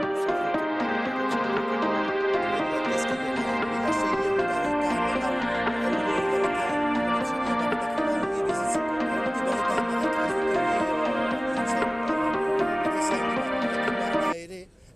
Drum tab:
HH |x-x-x-x-x-xxx-x-|xxx-x-x-x-xxx-x-|x-x-x-x-x-xxx-x-|xxx-x-x-x-xxx-x-|
SD |------------r---|------------r---|------------r---|------------r---|
BD |o---o---o---o---|o---o---o---o---|o---o---o---o---|o---o---o---o---|

HH |x-x-x-x-x-xxx-x-|xxx-x-x-x-xxx-x-|x-x-x-x-x-xxx-x-|
SD |------------r---|------------r---|------------r---|
BD |o---o---o---o---|o---o---o---o---|o---o---o---o---|